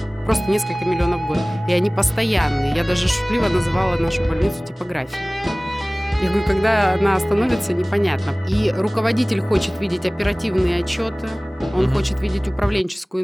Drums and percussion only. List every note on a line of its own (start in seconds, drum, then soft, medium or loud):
0.31 kick loud
0.31 closed hi-hat medium
0.66 closed hi-hat soft
1.00 kick medium
1.00 closed hi-hat medium
1.34 snare medium
1.34 closed hi-hat medium
1.69 closed hi-hat medium
2.03 kick medium
2.03 snare soft
2.03 closed hi-hat medium
2.37 kick medium
2.37 snare medium
2.72 high tom medium
2.89 mid tom medium
3.06 kick medium
3.42 snare medium
3.56 mid tom medium
3.74 mid tom medium
4.07 floor tom medium
4.25 kick medium
4.42 kick medium
4.42 closed hi-hat medium
4.76 closed hi-hat soft
5.10 closed hi-hat medium
5.44 snare medium
5.44 closed hi-hat medium
5.78 closed hi-hat soft
6.12 kick medium
6.12 closed hi-hat medium
6.46 kick medium
6.46 closed hi-hat medium
6.81 closed hi-hat soft
7.15 closed hi-hat soft
7.49 snare medium
7.49 closed hi-hat medium
7.84 closed hi-hat medium
8.18 snare soft
8.18 closed hi-hat medium
8.52 kick medium
8.52 closed hi-hat medium
8.87 closed hi-hat medium
9.21 closed hi-hat medium
9.55 snare medium
9.55 closed hi-hat medium
9.89 closed hi-hat soft
10.24 kick medium
10.24 closed hi-hat medium
10.58 kick medium
10.58 closed hi-hat medium
10.93 closed hi-hat medium
11.27 closed hi-hat medium
11.60 snare medium
11.60 closed hi-hat medium
11.94 closed hi-hat medium
12.28 closed hi-hat soft
12.63 kick medium
12.63 closed hi-hat medium